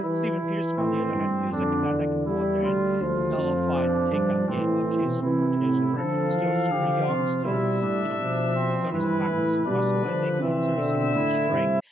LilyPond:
<<
  \new Staff \with { instrumentName = "Trumpet" } { \time 4/4 \key d \dorian \tempo 4 = 81 r1 | r1 | f''2 e''2 | b'4 b'4 e''2 | }
  \new Staff \with { instrumentName = "Flugelhorn" } { \time 4/4 \key d \dorian e'4 c'4 d'8 r8 e'8 f'8 | f'4 d'8 d'8 c'4 e'4 | a'4 g'8 f'8 e'8 d'4 c'8 | e'4 d'4 c'4 e'4 | }
  \new Staff \with { instrumentName = "Euphonium" } { \clef bass \time 4/4 \key d \dorian e8 e4 r8 d4 g4 | f2 e4 e8 a,8 | f4 f4 g4 f4 | e4 g8 f8 e8 d4 c8 | }
  \new Staff \with { instrumentName = "Tuba" } { \clef bass \time 4/4 \key d \dorian r4 a,8 g,8 f,8 e,4 d,8 | d,8 f,4 g,8 a,8. b,16 c4 | d8 e8 d8 c8 b,8 a,8 b,4 | g,8 a,8 b,8 d8 c8 b,8 a,8 g,8 | }
>>